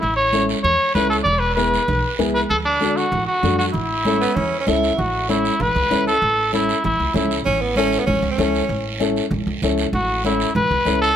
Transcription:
0.01 0.52 A1 medium
0.01 0.16 E4 medium
0.01 long guiro medium
0.16 0.46 C#5 loud
0.33 0.55 C#4 medium
0.33 0.55 E4 medium
0.33 0.55 A4 medium
0.33 high conga medium
0.33 short guiro medium
0.49 short guiro medium
0.64 0.76 E2 medium
0.64 0.93 C#5 loud
0.64 low conga medium
0.95 1.20 C#2 medium
0.95 1.17 C#4 medium
0.95 1.17 E4 medium
0.95 1.17 A4 medium
0.95 1.09 B4 loud
0.95 high conga medium
0.95 short guiro medium
1.10 1.17 A4 medium
1.10 short guiro medium
1.24 1.76 E1 medium
1.24 1.41 D5 loud
1.24 low conga medium
1.24 long guiro medium
1.39 1.55 B4 loud
1.55 1.79 B3 medium
1.55 1.79 E4 medium
1.55 1.79 G#4 medium
1.55 2.14 B4 loud
1.55 high conga medium
1.55 short guiro medium
1.74 short guiro medium
1.88 2.01 B1 loud
1.88 low conga medium
1.88 long guiro medium
2.19 2.44 C#2 medium
2.19 2.41 B3 medium
2.19 2.41 E4 medium
2.19 2.41 G#4 medium
2.19 high conga medium
2.19 low conga medium
2.19 short guiro medium
2.34 2.41 B4 loud
2.34 short guiro medium
2.50 3.00 D2 medium
2.50 2.57 A4 loud
2.50 low conga medium
2.50 long guiro medium
2.65 2.98 D4 medium
2.81 3.03 D4 medium
2.81 3.03 F#4 medium
2.81 3.03 A4 medium
2.81 high conga medium
2.81 short guiro medium
2.97 3.27 F#4 medium
2.97 short guiro medium
3.12 3.25 A1 loud
3.12 low conga medium
3.12 long guiro medium
3.27 3.56 F#4 loud
3.42 3.68 F#2 medium
3.42 3.65 D4 medium
3.42 3.65 F#4 medium
3.42 3.65 A4 medium
3.42 high conga medium
3.42 low conga medium
3.42 short guiro medium
3.59 3.66 F#4 loud
3.59 short guiro medium
3.74 4.24 A1 medium
3.74 4.63 E4 medium
3.74 low conga medium
3.74 long guiro medium
4.05 4.20 A3 medium
4.05 4.27 C#4 medium
4.05 4.27 E4 medium
4.05 4.28 A4 medium
4.05 high conga medium
4.05 short guiro medium
4.21 4.38 B3 medium
4.21 short guiro medium
4.36 4.49 E2 loud
4.36 4.60 C#4 medium
4.36 low conga medium
4.36 long guiro medium
4.60 4.69 C#4 medium
4.67 4.92 C#2 medium
4.67 4.89 C#4 medium
4.67 4.89 E4 medium
4.67 4.98 E4 medium
4.67 4.89 A4 loud
4.67 high conga medium
4.67 short guiro medium
4.83 short guiro medium
4.98 5.48 A1 medium
4.98 5.27 F#4 medium
4.98 low conga medium
4.98 long guiro medium
5.29 5.51 C#4 medium
5.29 5.51 E4 medium
5.29 5.63 E4 medium
5.29 5.51 A4 medium
5.29 high conga medium
5.29 short guiro medium
5.45 short guiro medium
5.60 5.72 A1 medium
5.60 6.07 B4 loud
5.60 low conga medium
5.60 long guiro medium
5.76 5.82 C#2 loud
5.90 6.16 C#2 medium
5.90 6.12 C#4 medium
5.90 6.13 E4 medium
5.90 6.13 A4 medium
5.90 high conga medium
5.90 short guiro medium
6.07 6.50 A4 loud
6.07 short guiro medium
6.22 6.72 A1 loud
6.22 long guiro medium
6.52 6.75 C#4 medium
6.52 6.75 E4 medium
6.52 6.83 E4 medium
6.52 6.75 A4 medium
6.52 high conga medium
6.52 short guiro medium
6.69 short guiro medium
6.84 6.97 A1 loud
6.84 7.14 E4 medium
6.84 low conga medium
6.84 long guiro medium
7.00 7.06 C#2 medium
7.14 7.40 C#2 loud
7.14 7.36 C#4 medium
7.14 7.37 E4 medium
7.14 7.38 E4 medium
7.14 7.37 A4 medium
7.14 high conga medium
7.14 low conga medium
7.14 short guiro medium
7.31 short guiro medium
7.45 7.96 A1 medium
7.45 7.63 C#4 loud
7.45 low conga medium
7.45 long guiro medium
7.62 7.76 B3 medium
7.76 8.01 C#4 loud
7.76 7.99 C#4 medium
7.76 7.99 E4 medium
7.76 7.99 A4 loud
7.76 high conga medium
7.76 short guiro medium
7.93 short guiro medium
8.00 8.06 B3 medium
8.06 8.20 A1 medium
8.06 8.29 C#4 medium
8.06 high conga medium
8.06 low conga medium
8.06 long guiro medium
8.22 8.29 C#2 loud
8.31 8.89 C#4 medium
8.38 8.63 C#2 loud
8.38 8.60 C#4 medium
8.38 8.60 E4 medium
8.38 8.61 A4 loud
8.38 high conga medium
8.38 low conga medium
8.38 short guiro medium
8.55 short guiro medium
8.69 9.19 A1 loud
8.69 long guiro medium
9.00 9.22 C#4 medium
9.00 9.22 E4 medium
9.00 9.23 A4 loud
9.00 high conga medium
9.00 short guiro medium
9.16 short guiro medium
9.31 9.43 A1 medium
9.31 high conga medium
9.31 low conga medium
9.31 long guiro medium
9.47 9.53 C#2 medium
9.62 9.87 C#2 medium
9.62 9.85 C#4 medium
9.62 9.85 E4 medium
9.62 9.85 A4 loud
9.62 high conga medium
9.62 low conga medium
9.62 short guiro medium
9.78 short guiro medium
9.93 10.43 A1 loud
9.93 10.23 F#4 medium
9.93 low conga medium
9.93 long guiro medium
10.24 10.46 C#4 medium
10.24 10.46 E4 medium
10.24 10.54 E4 medium
10.24 10.47 A4 medium
10.24 high conga medium
10.24 short guiro medium
10.40 short guiro medium
10.55 10.67 A1 medium
10.55 10.99 B4 loud
10.55 high conga medium
10.55 low conga medium
10.55 long guiro medium
10.71 10.77 C#2 medium
10.85 11.11 C#2 medium
10.85 11.08 C#4 medium
10.85 11.08 E4 medium
10.85 11.08 A4 medium
10.85 high conga medium
10.85 short guiro medium
11.02 11.15 A4 loud
11.02 short guiro medium

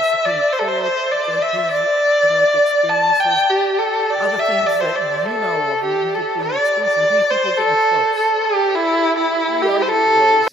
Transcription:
0.00 0.27 E5 medium
0.25 0.54 D5 medium
0.53 0.60 C5 medium
0.59 0.70 A4 medium
0.68 0.82 C5 medium
0.83 1.13 C5 medium
1.12 1.44 D5 medium
1.43 1.71 E5 medium
1.72 2.91 D5 medium
2.89 3.21 A5 medium
3.20 3.52 G5 medium
3.50 3.80 G4 medium
3.79 4.12 A4 medium
4.10 4.41 D5 medium
4.40 4.68 E5 medium
4.67 4.82 D5 medium
4.81 4.97 C5 medium
4.95 5.27 D5 medium
5.26 5.82 A4 medium
5.84 6.16 G4 medium
6.14 6.42 A4 medium
6.42 6.82 D5 medium
6.85 7.32 D5 medium
7.30 7.59 C5 medium
7.58 8.15 A4 medium
8.16 8.46 A4 medium
8.45 8.77 G4 medium
8.75 9.16 E4 medium
9.16 9.64 E4 medium
9.62 9.84 G4 medium
9.82 9.90 C5 medium
9.89 10.48 A4 medium

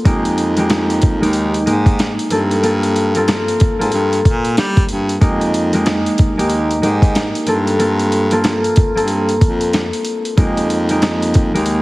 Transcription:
0.00 1.63 C4 medium
0.00 1.16 F4 medium
0.00 0.11 A4 loud
0.05 1.18 F2 loud
0.05 0.56 G#3 loud
0.05 0.53 A#3 medium
0.05 0.53 D#4 medium
0.05 0.53 G4 loud
0.05 kick loud
0.05 closed hi-hat medium
0.25 closed hi-hat medium
0.38 closed hi-hat medium
0.57 1.20 G#3 medium
0.57 1.16 A#3 medium
0.57 1.16 D#4 medium
0.57 1.16 G4 loud
0.57 closed hi-hat medium
0.70 snare loud
0.70 snare medium
0.70 closed hi-hat medium
0.90 closed hi-hat medium
1.02 kick medium
1.02 closed hi-hat medium
1.21 1.60 D#2 medium
1.21 1.65 G#3 medium
1.21 1.63 A#3 medium
1.21 1.64 D#4 medium
1.21 1.64 G4 loud
1.21 closed hi-hat medium
1.33 closed hi-hat medium
1.54 closed hi-hat medium
1.66 2.11 G#2 medium
1.66 2.36 G#3 loud
1.66 2.29 A#3 medium
1.66 2.31 D#4 medium
1.66 2.32 G4 loud
1.66 closed hi-hat medium
1.86 kick loud
1.86 closed hi-hat medium
1.99 snare loud
1.99 snare medium
1.99 closed hi-hat medium
2.19 closed hi-hat medium
2.30 3.57 G2 loud
2.30 2.54 A#3 medium
2.30 2.54 C4 medium
2.30 2.54 F4 medium
2.30 2.55 A4 loud
2.30 closed hi-hat medium
2.51 closed hi-hat medium
2.62 3.10 A#3 medium
2.62 3.11 C4 medium
2.62 3.11 F4 medium
2.62 3.11 A4 loud
2.62 closed hi-hat medium
2.83 closed hi-hat medium
2.96 closed hi-hat medium
3.15 3.74 A#3 medium
3.15 3.74 C4 medium
3.15 3.74 F4 medium
3.15 3.74 A4 loud
3.15 closed hi-hat medium
3.28 snare loud
3.28 snare medium
3.28 closed hi-hat medium
3.48 closed hi-hat medium
3.60 kick medium
3.60 closed hi-hat medium
3.79 3.91 G#2 medium
3.79 5.21 A#3 medium
3.79 6.79 C4 medium
3.79 6.32 F4 medium
3.79 5.27 A4 loud
3.79 closed hi-hat medium
3.92 4.20 G2 loud
3.92 closed hi-hat medium
4.13 closed hi-hat medium
4.25 4.52 A#2 medium
4.25 kick medium
4.25 closed hi-hat medium
4.45 closed hi-hat medium
4.57 4.84 G3 loud
4.57 snare loud
4.57 closed hi-hat medium
4.77 kick loud
4.77 closed hi-hat medium
4.89 5.17 G2 medium
4.89 closed hi-hat medium
5.09 closed hi-hat medium
5.21 6.06 F2 loud
5.21 5.72 G#3 loud
5.21 5.69 A#3 medium
5.21 5.69 D#4 medium
5.21 5.69 G4 medium
5.21 kick loud
5.21 closed hi-hat medium
5.41 closed hi-hat soft
5.54 closed hi-hat medium
5.73 6.36 G#3 medium
5.73 6.32 A#3 medium
5.73 6.32 D#4 medium
5.73 6.32 G4 loud
5.73 closed hi-hat medium
5.86 snare loud
5.86 snare medium
5.86 closed hi-hat medium
6.06 closed hi-hat medium
6.18 kick medium
6.18 closed hi-hat medium
6.37 6.76 D#2 medium
6.37 6.81 G#3 medium
6.37 6.80 A#3 medium
6.37 6.80 D#4 medium
6.37 6.80 G4 loud
6.37 closed hi-hat medium
6.50 closed hi-hat medium
6.71 closed hi-hat medium
6.82 7.27 G#2 medium
6.82 7.52 G#3 medium
6.82 7.45 A#3 medium
6.82 7.47 D#4 medium
6.82 7.48 G4 loud
6.82 closed hi-hat medium
7.02 kick loud
7.02 closed hi-hat medium
7.15 snare loud
7.15 snare medium
7.15 closed hi-hat medium
7.35 closed hi-hat medium
7.47 8.73 G2 loud
7.47 7.70 A#3 medium
7.47 7.70 C4 medium
7.47 7.70 F4 medium
7.47 7.71 A4 loud
7.47 closed hi-hat medium
7.67 closed hi-hat medium
7.79 8.27 A#3 medium
7.79 8.27 C4 medium
7.79 8.27 F4 medium
7.79 8.27 A4 loud
7.79 closed hi-hat medium
7.99 closed hi-hat medium
8.12 closed hi-hat medium
8.31 8.90 A#3 loud
8.31 8.90 C4 medium
8.31 8.90 F4 medium
8.31 8.90 A4 loud
8.31 closed hi-hat medium
8.44 snare loud
8.44 snare medium
8.44 closed hi-hat medium
8.64 closed hi-hat medium
8.76 kick medium
8.76 closed hi-hat medium
8.95 9.34 G2 medium
8.95 10.37 A#3 loud
8.95 11.81 C4 medium
8.95 11.49 F4 medium
8.95 10.43 A4 loud
8.95 closed hi-hat medium
9.08 closed hi-hat medium
9.29 closed hi-hat medium
9.41 9.85 F2 medium
9.41 kick medium
9.41 closed hi-hat medium
9.61 closed hi-hat medium
9.73 snare loud
9.73 snare medium
9.73 closed hi-hat medium
9.93 closed hi-hat medium
10.05 closed hi-hat medium
10.25 closed hi-hat soft
10.37 11.51 F2 loud
10.37 10.88 G#3 loud
10.37 10.85 A#3 medium
10.37 10.85 D#4 medium
10.37 10.86 G4 loud
10.37 kick loud
10.37 closed hi-hat medium
10.57 closed hi-hat medium
10.70 closed hi-hat medium
10.89 11.52 G#3 medium
10.89 11.48 A#3 medium
10.89 11.48 D#4 medium
10.89 11.48 G4 loud
10.89 closed hi-hat medium
11.02 snare loud
11.02 snare medium
11.02 closed hi-hat medium
11.22 closed hi-hat medium
11.34 kick medium
11.34 closed hi-hat medium
11.53 11.81 D#2 medium
11.53 11.81 G#3 medium
11.53 11.81 A#3 medium
11.53 11.81 D#4 medium
11.53 11.81 G4 loud
11.53 closed hi-hat medium
11.66 closed hi-hat medium

